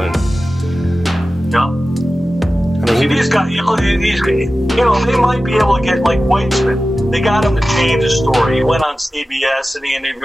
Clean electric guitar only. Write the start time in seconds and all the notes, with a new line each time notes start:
Already playing: A3 C4 F4
0.15 F3
0.61 D4
1.06 G4
1.29 A4
1.52 D4
1.97 C4
2.43 A4
2.88 D4
3.33 C4
3.79 F3
4.25 F4
4.69 G4
5.15 F4
5.61 A#3
6.06 G4
6.52 F4
6.98 A#3
7.43 G3
7.88 E4
8.34 G4
8.79 E4